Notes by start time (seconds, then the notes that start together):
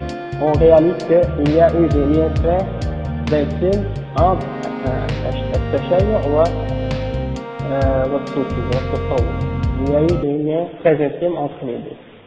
Already playing: F3 A3 C4 D4 F4
0.09 D#3 D5 F5 G5, closed hi-hat
0.32 closed hi-hat, high conga
0.47 G4
0.53 D#2 F3 G3 A#3 F4 D5, kick, closed hi-hat, high conga
0.78 closed hi-hat, high conga
1.00 closed hi-hat
1.23 D#2, closed hi-hat, high conga
1.45 D#4, snare, closed hi-hat, high conga
1.69 closed hi-hat, high conga
1.90 D#2, kick, closed hi-hat
2.14 closed hi-hat, high conga
2.36 kick, closed hi-hat, high conga
2.59 A#1, closed hi-hat, high conga
2.80 D#2 F3 G3 A#3 D5, kick, closed hi-hat
3.05 closed hi-hat, high conga
3.27 snare, closed hi-hat, high conga
3.50 closed hi-hat, high conga
3.72 G#1 C4 A#4 A#5, closed hi-hat
3.96 closed hi-hat, high conga
4.16 G#1 D#3 G#3 A#3 C4 G4, kick, closed hi-hat, high conga
4.41 closed hi-hat, high conga
4.63 closed hi-hat
4.86 G#1, closed hi-hat, high conga
5.09 C4, snare, closed hi-hat, high conga
5.32 closed hi-hat, high conga
5.54 G#1 A#3 A#5, kick, closed hi-hat
5.78 closed hi-hat, high conga
6.00 G#1, kick, closed hi-hat, high conga
6.23 closed hi-hat, high conga
6.44 D#3 G3 A#3 C4, closed hi-hat
6.69 closed hi-hat, high conga
6.91 snare, closed hi-hat, high conga
7.13 C2, closed hi-hat, high conga
7.36 A#3 D#5 F5, closed hi-hat
7.59 closed hi-hat, high conga
7.80 F1 D#3 G3 A#3 C4, kick, closed hi-hat, high conga
8.05 closed hi-hat, high conga
8.27 closed hi-hat
8.50 F1, closed hi-hat, high conga
8.72 snare, closed hi-hat, high conga
8.95 closed hi-hat, high conga
9.18 F1 D5, kick, closed hi-hat
9.41 closed hi-hat, high conga
9.63 kick, closed hi-hat, high conga
9.86 D#2, closed hi-hat, high conga
10.07 D#3 G3 A#3 C4, kick, closed hi-hat, high tom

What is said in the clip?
on réalise qu'il y a eu des liens très intimes entre euh, euh Il y a eu des liens très intimes entre les deux.